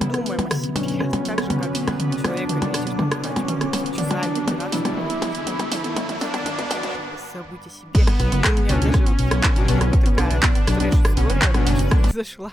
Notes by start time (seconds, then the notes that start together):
Already playing: E5 B5
0.01 D3 F#3 B3 F#4 B4, closed hi-hat, mid tom, riser, percussion blips
0.14 cross-stick, closed hi-hat
0.26 B3, open hi-hat
0.39 B3, closed hi-hat, percussion blips
0.51 cross-stick, closed hi-hat, mid tom
0.64 B3 D6, closed hi-hat
0.75 B2 F#3 B3 C#4 D4, open hi-hat, percussion blips
0.88 B2 F#3 D4, closed hi-hat
1.00 B3, cross-stick, mid tom
1.13 B3, closed hi-hat, percussion blips
1.25 open hi-hat
1.38 B3, cross-stick, closed hi-hat
1.50 B3, closed hi-hat, mid tom, percussion blips
1.63 closed hi-hat
1.75 B3, open hi-hat
1.87 B3, cross-stick, closed hi-hat, percussion blips
2.00 closed hi-hat, mid tom
2.12 B3, closed hi-hat
2.24 B3 D4, cross-stick, open hi-hat, percussion blips
2.37 closed hi-hat
2.49 B3, closed hi-hat, mid tom
2.62 B3, closed hi-hat, percussion blips
2.74 B2 F#3 D4, cross-stick, open hi-hat
2.87 B2 F#3 B3 D4, closed hi-hat
2.99 B3, mid tom, percussion blips
3.12 cross-stick, closed hi-hat
3.24 B3 C#4, open hi-hat
3.36 B3, closed hi-hat, percussion blips
3.48 closed hi-hat, mid tom
3.61 B3, cross-stick, closed hi-hat
3.73 B3, open hi-hat, percussion blips
3.86 closed hi-hat
3.98 B3 D4, closed hi-hat, mid tom
4.11 B3, closed hi-hat, percussion blips
4.23 open hi-hat, mid tom
4.35 B3, closed hi-hat
4.48 B3, closed hi-hat, mid tom, percussion blips
4.60 closed hi-hat
4.72 B2 F#3 B3 D4 E4, open hi-hat, mid tom
4.85 B2 F#3 B3 D4, closed hi-hat, percussion blips
4.97 mid tom
5.10 B3, closed hi-hat
5.22 B3, open hi-hat, mid tom, percussion blips
5.35 closed hi-hat
5.47 B3, closed hi-hat, mid tom
5.59 B3, closed hi-hat, percussion blips
5.72 open hi-hat, mid tom
5.84 B3, closed hi-hat
5.96 B3, closed hi-hat, mid tom, percussion blips
6.09 closed hi-hat, mid tom
6.21 B3 D4, open hi-hat, mid tom
6.34 B3, closed hi-hat, mid tom, percussion blips
6.46 closed hi-hat, mid tom
6.59 B3, closed hi-hat, mid tom
6.71 B2 F#3 B3 D4, open hi-hat, mid tom, percussion blips
6.83 B2 F#3 D4, closed hi-hat, mid tom
7.95 D3 B3 F#4 B4 F#5, kick, closed hi-hat, crash
8.07 cross-stick, closed hi-hat, percussion blips
8.20 B1 B3, open hi-hat
8.32 F#1 B3 B4, closed hi-hat
8.40 F#4
8.44 kick, cross-stick, clap, closed hi-hat
8.57 B3, closed hi-hat
8.69 C#2 B2 F#3 B3 C#4 D4, open hi-hat
8.82 C#2 B2 F#3 D4, closed hi-hat
8.94 B3, kick, cross-stick, closed hi-hat
9.06 B3, closed hi-hat
9.19 B1, open hi-hat
9.31 B1 B3, cross-stick, closed hi-hat
9.43 B3, kick, clap, closed hi-hat
9.56 B2 F#3 D4, closed hi-hat
9.68 B1 B2 F#3 B3 D4, open hi-hat
9.81 B1 B3, cross-stick, closed hi-hat
9.93 kick, closed hi-hat
10.06 B3, closed hi-hat
10.18 B1 B3 D4, cross-stick, open hi-hat
10.30 B1, closed hi-hat
10.43 B3, kick, clap, closed hi-hat
10.55 B3, closed hi-hat
10.67 B1 B2 F#3 D4, cross-stick, open hi-hat
10.80 B1 B2 F#3 B3 D4, closed hi-hat
10.92 B3, kick, closed hi-hat
11.05 cross-stick, closed hi-hat
11.17 B1 B3 C#4, open hi-hat
11.30 F#1 B3, closed hi-hat
11.42 kick, clap, closed hi-hat
11.54 B2 F#3 B3 D4, cross-stick, closed hi-hat, percussion blips
11.67 F#1 B2 F#3 B3 D4, open hi-hat
11.79 F#1, closed hi-hat
11.91 B3 D4, kick, cross-stick, closed hi-hat
12.04 B3, closed hi-hat, percussion blips